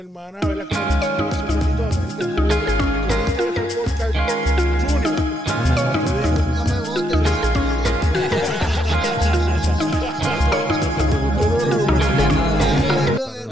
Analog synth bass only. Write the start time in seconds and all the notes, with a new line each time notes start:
0.90 C#2
1.49 C#2
1.91 F2
2.38 C#2
2.68 G#1
3.27 C#2
3.86 C#2
4.46 C#2
4.88 C#2
5.65 D#2
6.24 D#2
6.66 F#2
7.13 D#2
7.43 A#1
8.02 D#2
8.62 D#2
9.21 D#2
9.63 D#2
10.40 C#2
11.00 C#2
11.41 F2
11.89 C#2
12.19 G#1
12.78 C#2